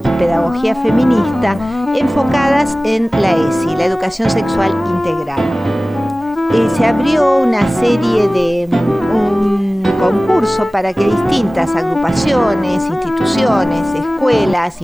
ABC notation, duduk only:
X:1
M:4/4
L:1/8
Q:1/4=214
K:Dmix
V:1 name="Duduk"
z2 D B, C ^C D E | (3=F D B, G, A, B, D z C- | C2 D3 z2 E- | E2 F3 z2 E- |
E2 =F3 z3 | z2 ^C2 D E3 | D2 E F3 z F | ^D =F G2 z3 G |
E F G2 z3 B | G A A2 z2 G =F | F A, C E F D z2 | E2 D2 F E2 A, |
C D3 E D2 G, |]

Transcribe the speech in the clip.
y pedagogía feminista enfocadas en la ESI, la educación sexual integral. Eh, se abrió una serie de mm, un concurso para que distintas agrupaciones, instituciones, escuelas,